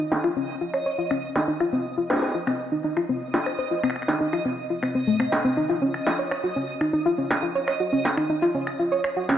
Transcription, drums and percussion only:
0.12 snare
0.24 finger snap
0.74 finger snap
1.11 finger snap
1.36 snare
1.60 finger snap
2.10 finger snap, snare
2.13 snare
2.16 snare
2.19 snare
2.22 snare
2.25 snare
2.29 snare
2.32 snare
2.47 finger snap
2.97 finger snap
3.34 snare
3.46 finger snap
3.84 finger snap
3.90 finger snap
3.96 finger snap
4.02 finger snap
4.08 snare
4.33 finger snap
4.83 finger snap
5.20 finger snap
5.32 snare
5.94 finger snap
6.07 snare
6.31 finger snap
6.81 finger snap
7.31 finger snap, snare
7.68 finger snap
8.05 snare
8.17 finger snap
8.67 finger snap
9.04 finger snap
9.29 snare

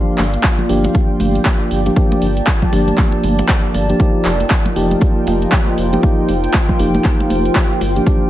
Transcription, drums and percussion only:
0.18 clap, open hi-hat, muted conga
0.34 closed hi-hat
0.43 kick, clap, closed hi-hat
0.58 muted conga, low conga
0.69 open hi-hat
0.84 closed hi-hat, muted conga, high conga
0.95 kick, closed hi-hat
1.20 open hi-hat, muted conga, high conga
1.35 closed hi-hat
1.45 kick, clap, closed hi-hat, muted conga
1.71 open hi-hat
1.86 closed hi-hat, muted conga
1.96 kick, closed hi-hat
2.12 muted conga
2.22 open hi-hat
2.37 closed hi-hat
2.47 kick, clap, closed hi-hat, muted conga
2.62 kick, low conga
2.73 open hi-hat, muted conga
2.88 closed hi-hat, high conga
2.98 kick, clap, closed hi-hat
3.12 muted conga
3.24 open hi-hat, high conga
3.39 closed hi-hat, muted conga
3.48 kick, clap, closed hi-hat
3.74 open hi-hat, muted conga
3.89 closed hi-hat
4.00 kick, closed hi-hat, muted conga
4.25 clap, open hi-hat
4.40 closed hi-hat, muted conga
4.50 kick, clap, closed hi-hat
4.65 muted conga, low conga
4.76 open hi-hat
4.91 closed hi-hat, high conga
5.01 kick, closed hi-hat, muted conga
5.27 open hi-hat, muted conga, high conga
5.42 closed hi-hat
5.52 kick, clap, closed hi-hat
5.68 muted conga
5.78 open hi-hat
5.93 closed hi-hat, muted conga
6.03 kick, closed hi-hat
6.28 open hi-hat, muted conga
6.44 closed hi-hat
6.53 kick, clap, closed hi-hat, muted conga
6.68 kick, low conga
6.79 open hi-hat
6.94 closed hi-hat, muted conga, high conga
7.04 kick, clap, closed hi-hat
7.20 muted conga
7.30 open hi-hat, high conga
7.45 closed hi-hat
7.55 kick, clap, closed hi-hat, muted conga
7.81 open hi-hat, muted conga
7.96 closed hi-hat
8.06 kick, closed hi-hat, muted conga, shaker

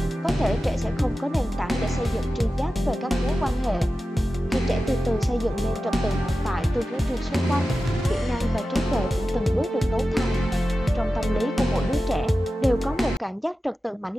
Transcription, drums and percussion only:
0.11 closed hi-hat
0.29 snare, closed hi-hat
0.46 closed hi-hat
0.64 kick, open hi-hat
0.81 closed hi-hat
0.99 kick, closed hi-hat
1.17 closed hi-hat
1.34 kick, open hi-hat
1.52 closed hi-hat
1.70 snare, closed hi-hat
1.87 closed hi-hat
2.05 kick, open hi-hat
2.23 closed hi-hat
2.40 kick, closed hi-hat
2.58 closed hi-hat
2.76 open hi-hat
2.93 closed hi-hat
3.11 snare, closed hi-hat
3.29 closed hi-hat
3.46 kick, open hi-hat
3.64 closed hi-hat
3.81 kick, closed hi-hat
3.99 closed hi-hat
4.17 kick, open hi-hat
4.34 closed hi-hat
4.52 snare, closed hi-hat
4.70 closed hi-hat
4.87 open hi-hat
5.05 closed hi-hat
5.23 kick, closed hi-hat
5.40 closed hi-hat
5.58 open hi-hat
5.76 closed hi-hat
5.93 snare, closed hi-hat
6.11 closed hi-hat
6.29 kick, open hi-hat
6.46 closed hi-hat
6.64 kick, closed hi-hat
6.82 closed hi-hat
6.99 kick, open hi-hat
7.17 closed hi-hat
7.34 snare, closed hi-hat, high tom
7.52 closed hi-hat, high tom
7.70 kick, open hi-hat, mid tom
7.87 closed hi-hat, mid tom
8.05 kick, closed hi-hat, crash
8.40 closed hi-hat
8.58 closed hi-hat
8.76 snare, closed hi-hat
8.93 closed hi-hat
9.11 kick, open hi-hat
9.29 closed hi-hat
9.46 kick, closed hi-hat
9.64 closed hi-hat
9.81 kick, closed hi-hat
9.99 closed hi-hat
10.17 snare, closed hi-hat
10.34 closed hi-hat
10.52 open hi-hat
10.70 closed hi-hat
10.87 kick, closed hi-hat
11.23 closed hi-hat
11.40 closed hi-hat
11.58 snare, closed hi-hat
11.76 closed hi-hat
11.93 kick, open hi-hat
12.11 closed hi-hat
12.29 kick, closed hi-hat
12.46 closed hi-hat
12.64 kick, closed hi-hat
12.81 closed hi-hat
12.99 snare, closed hi-hat

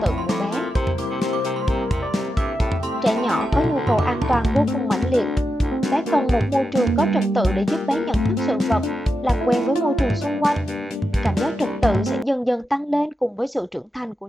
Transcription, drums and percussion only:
0.06 kick, closed hi-hat, mid tom, cowbell
0.29 snare, closed hi-hat
0.52 closed hi-hat
0.75 kick, closed hi-hat
0.87 mid tom
0.98 closed hi-hat
1.22 snare, closed hi-hat
1.45 closed hi-hat
1.68 kick, closed hi-hat
1.91 kick, closed hi-hat, mid tom
2.14 snare, closed hi-hat
2.37 kick, closed hi-hat
2.60 kick, closed hi-hat
2.72 mid tom
2.83 closed hi-hat
3.06 snare, closed hi-hat
3.29 closed hi-hat
3.52 kick, high tom
3.64 high tom
3.87 mid tom
3.99 mid tom
4.22 floor tom
4.33 floor tom
4.45 kick, closed hi-hat
4.56 mid tom
4.67 closed hi-hat
4.91 snare, closed hi-hat
5.02 mid tom
5.14 closed hi-hat
5.37 kick, closed hi-hat
5.60 kick, closed hi-hat
5.83 snare, closed hi-hat
6.06 closed hi-hat
6.29 kick, closed hi-hat
6.41 mid tom
6.52 closed hi-hat
6.75 snare, closed hi-hat
6.87 mid tom
6.98 closed hi-hat
7.22 closed hi-hat
7.45 kick, closed hi-hat
7.68 snare, closed hi-hat
7.91 closed hi-hat
8.14 kick, closed hi-hat
8.26 mid tom
8.37 closed hi-hat
8.60 snare, closed hi-hat
8.72 mid tom
8.83 closed hi-hat
9.06 kick, closed hi-hat
9.29 kick, closed hi-hat
9.52 snare, closed hi-hat
9.76 closed hi-hat
9.99 kick, closed hi-hat
10.10 mid tom
10.21 closed hi-hat
10.45 snare, closed hi-hat
10.56 mid tom
10.68 closed hi-hat
10.91 closed hi-hat
11.02 mid tom
11.14 kick, closed hi-hat
11.26 mid tom
11.37 snare, closed hi-hat
11.60 closed hi-hat
11.83 kick, closed hi-hat
11.95 mid tom
12.06 closed hi-hat

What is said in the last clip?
tự của bé. Trẻ nhỏ có nhu cầu an toàn vô cùng mãnh liệt. Bé cần một môi trường có trật tự để giúp bé nhận thức sự vật, làm quen với môi trường xung quanh. Cảm giác trật tự sẽ dần dần tăng lên cùng với sự trưởng thành của